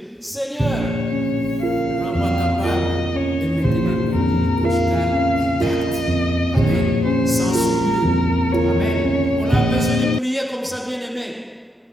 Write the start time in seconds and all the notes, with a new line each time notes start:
0.59 A#1 C#5
1.10 C#4
1.62 F4 A#4 F5
2.13 F2 F5
2.64 F4 A#4 D#5
3.14 C#4 C#5
3.64 A#1 C5
4.14 F2 A#4
4.63 F4 A#4 F5
5.11 C#4
5.60 F4 A#4 D#5
6.07 F2
6.56 A#1 C#5
7.05 C#4 C5
7.54 F4 A#4
8.04 F2
8.52 F4 A#4 C#5
9.03 C#4
9.50 A#1 D#5
10.02 D#4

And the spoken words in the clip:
Seigneur, rends-moi capable de maintenir mon lit conjugal intact. Amen. Sans souillure. Amen. On a besoin de prier comme ça, bien aimé.